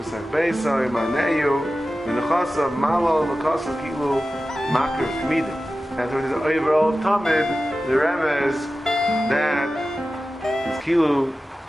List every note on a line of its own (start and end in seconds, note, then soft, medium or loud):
0.06 0.24 E4 medium
0.29 0.47 G4 medium
0.51 0.87 A3 medium
0.96 1.15 F4 medium
0.96 1.41 D5 medium
1.19 1.37 D4 medium
1.39 1.64 A4 medium
1.39 1.60 A4 medium
1.62 1.83 D4 medium
1.62 1.87 B4 medium
1.85 2.05 F4 medium
1.85 2.07 C5 medium
2.08 2.46 D4 medium
2.08 2.56 D5 medium
2.55 2.73 A4 medium
2.77 2.95 A3 medium
2.99 3.17 F4 medium
3.22 3.40 D4 medium
3.44 3.62 F4 medium
3.66 4.02 C4 medium
4.11 4.29 G4 medium
4.11 4.51 E5 medium
4.33 4.51 C4 medium
4.50 4.58 B5 medium
4.55 4.73 G4 medium
4.55 4.80 A5 medium
4.77 4.96 C4 medium
4.77 5.01 G5 medium
5.00 5.18 E4 medium
5.00 5.25 F5 medium
5.23 5.59 C4 medium
5.23 5.73 E5 medium
5.68 5.86 G4 medium
5.91 6.09 C4 medium
6.12 6.31 G4 medium
6.35 6.54 E4 medium
6.59 6.77 G4 medium
6.81 7.18 A3 medium
7.25 7.45 F4 medium
7.25 7.74 F5 loud
7.49 7.68 D4 medium
7.72 7.90 A4 medium
7.72 7.96 C5 medium
7.94 8.13 D4 medium
7.94 8.19 D5 medium
8.17 8.35 F4 medium
8.17 8.40 E5 medium
8.40 8.76 D4 medium
8.86 9.03 A4 medium
8.86 9.34 F5 loud
9.08 9.26 A3 medium
9.30 9.48 F4 medium
9.30 9.56 C5 medium
9.53 9.71 D4 medium
9.53 9.78 D5 medium
9.76 9.93 F4 medium
9.76 9.98 F5 medium
9.97 10.33 C4 medium
10.42 10.60 G4 medium
10.42 10.80 E5 loud
10.65 10.80 C4 medium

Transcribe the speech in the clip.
Besach Beisa Yimaneyu Vinachasa Malol Vakasa Kilu Vakasa That's what it is Oibel of Tamid the Remez that is Kilu